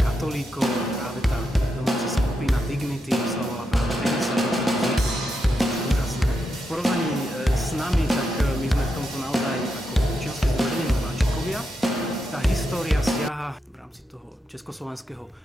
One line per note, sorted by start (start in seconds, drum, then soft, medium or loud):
0.00 kick loud
0.00 open hi-hat medium
0.31 open hi-hat medium
0.61 snare loud
0.61 open hi-hat medium
0.93 open hi-hat medium
1.24 kick loud
1.24 open hi-hat medium
1.55 kick loud
1.55 open hi-hat medium
1.86 snare loud
1.86 open hi-hat medium
2.17 kick medium
2.17 open hi-hat soft
2.48 kick loud
2.48 open hi-hat medium
2.80 open hi-hat medium
3.11 snare loud
3.11 open hi-hat medium
3.42 open hi-hat medium
3.73 kick loud
3.73 snare medium
3.90 snare medium
4.05 snare medium
4.21 snare medium
4.37 snare medium
4.52 snare medium
4.67 snare medium
4.83 snare medium
4.97 kick loud
4.97 crash loud
5.29 open hi-hat medium
5.44 kick medium
5.59 snare loud
5.59 open hi-hat medium
5.90 kick loud
5.90 open hi-hat medium
6.22 kick loud
6.22 open hi-hat medium
6.53 open hi-hat medium
6.84 snare loud
6.84 open hi-hat medium
7.16 open hi-hat medium
7.47 kick loud
7.47 open hi-hat medium
7.78 open hi-hat medium
7.93 kick medium
8.09 snare loud
8.09 open hi-hat medium
8.40 kick medium
8.40 open hi-hat medium
8.71 kick loud
8.71 open hi-hat medium
9.03 open hi-hat medium
9.33 snare loud
9.33 open hi-hat medium
9.65 open hi-hat medium
9.96 kick loud
9.96 open hi-hat medium
10.27 open hi-hat medium
10.43 kick medium
10.58 snare loud
10.58 open hi-hat loud
10.90 kick medium
10.90 open hi-hat medium
11.21 kick loud
11.21 open hi-hat medium
11.52 open hi-hat medium
11.82 snare loud
11.82 open hi-hat medium
12.13 open hi-hat medium
12.44 kick loud
12.44 open hi-hat medium
12.75 open hi-hat medium
12.91 kick loud
13.06 snare loud
13.06 open hi-hat medium